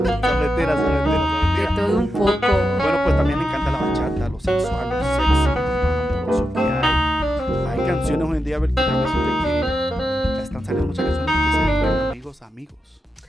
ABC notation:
X:1
M:4/4
L:1/8
Q:"Swing" 1/4=218
K:Blyd
V:1 name="Upright piano"
z4 z [D,G,CF] z [D,G,CD] | z4 z [F,B,EA] z [D,G,CF] | z6 [E,A,DG] z | z3 [D,G,CF]3 z2 |
z6 [D,G,CF] z | z4 z [=A,=D=GB] z [A,DG^B] | [K:Cdor] z6 [G,CFB] z | [G,CFB] z [F,B,EA] z4 z |
[A,DGc] z [G,CFB] z4 z | z4 z [G,CFB] z [G,CFB] | z3 [F,B,EA] z [F,B,EA] z2 |]
V:2 name="Tenor saxophone"
A, B,3 C3 D- | D4- D z3 | G, B,3 C3 D- | D4- D z3 |
F, A,2 B, C D2 C | B,6 z ^B,- | [K:Cdor] ^B, E3 D C2 _B, | C3 z4 C- |
C E3 D C2 B, | C3 z4 C- | C E3 D C2 z |]
V:3 name="Upright bass" clef=bass
G,,,2 A,,,2 B,,,2 C,,2 | D,,2 E,,2 F,,2 A,,2 | G,,2 F,,2 D,,2 C,,2 | B,,,2 C,, z (3B,,, G,,, F,,, F,,, z |
G,,,2 A,,,2 B,,,2 C,,2 | (3=D,, B,,, =G,,, ^D,,2 =F,,2 =G,,2 | [K:Cdor] C,,2 D,,2 B,,, z F,,,2 | C,,2 B,,,2 A,,,2 =B,,,2 |
C,, z D,,2 E,,2 F,,2 | G,,2 A,,2 G,,2 F,,2 | E,,2 D,,2 G,,,2 A,,,2 |]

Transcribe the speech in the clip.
son mentiras, son mentiras, son De mentiras. todo un poco. Bueno, pues también le encanta la bachata, lo sensual, lo sexy, lo más amoroso que hay. Hay canciones hoy en día, Belki, déjame decirte que están saliendo muchas canciones que se dedican amigos a amigos.